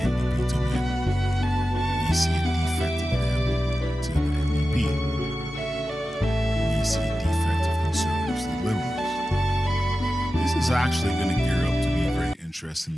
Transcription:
0.03 B1 B2 F#3 A3 B3 D4 F#4 B4 D5 A5 B5
0.38 A3 D4 F#4 D5
0.73 F#3 A3 B3 D4 F#4 F#5
1.06 F#1 B2 F#3 A3 D4 F#4 F#5
1.40 F#3 A3 B3 D4 F#4 A5
1.75 A3 D4 F#4 A5 C#6
2.09 E2 B2 E3 G3 D4 E4 G4 E5 G5 B5 D6
2.43 E3 G3 B3 D4 E4 F#5
2.77 E3 G3 D4 E4 G4 E5
3.11 B1 E2 B2 E3 G3 D4 E4 B4 D5
3.46 E3 G3 D4 E4 G4
3.80 E3 G3 D4 E4 B4 B5
4.15 D2 D3 A3 C#4 F#4 A4 F#5 C#6
4.49 A3 C#4 F#4
4.83 C#3 D3 A3 C#4 F#4
5.18 A1 D3 A3 C#4 F#4
5.52 D3 A3 C#4 F#4 E5
5.86 A3 F#4 A4 D5
6.21 A1 A2 E3 G3 A3 C#4 G4 E5 G5 A5 C#6
6.55 G3 C#4 E4 G4
6.90 E3 G3 C#4 G4 C#5 E5
7.25 E2 A2 E3 G3 C#4 E4 G4 A5
7.59 E3 G3 C#4 G4 C#5
7.94 G3 A3 C#4 G4 A5
8.28 B1 B2 F#3 A3 B3 D4 F#4 D5 F#5 B5
8.62 A3 D4 F#4 F#5
8.96 F#3 A3 D4 F#4 D5 A5 C#6
9.31 F#1 B2 F#3 A3 D4 F#4 A5
9.65 F#3 A3 D4 F#4 D5 B5
9.99 A3 B3 D4 F#4 B5
10.33 E2 B2 E3 G3 D4 E4 G4 D5 E5 A5 D6
10.68 E3 G3 B3 D4 E4 G5
11.02 E3 G3 D4 E4 F#5
11.37 B1 E2 B2 E3 G3 D4 E4 G4 E5
11.71 E3 G3 D4 E4
12.05 E3 G3 D4 E4 B4 F#5

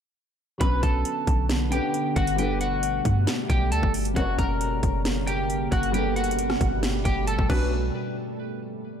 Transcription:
0.58 B1 D3 F#3 B3 C#4 B4 B5, kick, closed hi-hat
0.62 D4 B4
0.83 B1 A4 A5, kick, closed hi-hat
1.05 closed hi-hat
1.27 B1, kick, closed hi-hat
1.49 snare, closed hi-hat
1.70 D3 B3 C#4 D4 G4 B4 G5, closed hi-hat
1.94 closed hi-hat
2.16 G1 F#4 F#5, kick, closed hi-hat
2.27 closed hi-hat
2.36 B2 G3 A3 B3 D4 G4 G5, closed hi-hat
2.40 A4 B4
2.61 F#4 F#5, closed hi-hat
2.83 closed hi-hat
3.05 G2, kick, closed hi-hat
3.27 snare, closed hi-hat
3.50 B1 G4 G5, kick, closed hi-hat
3.72 D2 A4 A5, closed hi-hat
3.83 G1, kick
3.94 closed hi-hat, open hi-hat
4.05 closed hi-hat
4.14 F#1 C#3 A#3 C#4 F#4 A#4 F#5, kick, closed hi-hat
4.18 A#4 C#5
4.39 F#1 A#4 A#5, kick, closed hi-hat
4.61 closed hi-hat
4.83 F#1, kick, closed hi-hat
5.05 snare, closed hi-hat
5.27 G4 G5, closed hi-hat
5.50 closed hi-hat
5.72 G1 F#4 F#5, kick, closed hi-hat
5.83 closed hi-hat
5.91 B2 G3 A3 B3 D4 G4 G5, closed hi-hat
5.95 A4 B4
6.16 F#4 F#5, closed hi-hat
6.24 closed hi-hat
6.31 closed hi-hat
6.39 closed hi-hat
6.50 cross-stick, snare
6.61 G1, kick, closed hi-hat
6.83 snare, closed hi-hat
7.05 G1 G4 G5, kick, closed hi-hat
7.27 A4 A5, closed hi-hat
7.39 G1, kick
7.50 B1 F#3 C#4 D4 B4, kick, crash

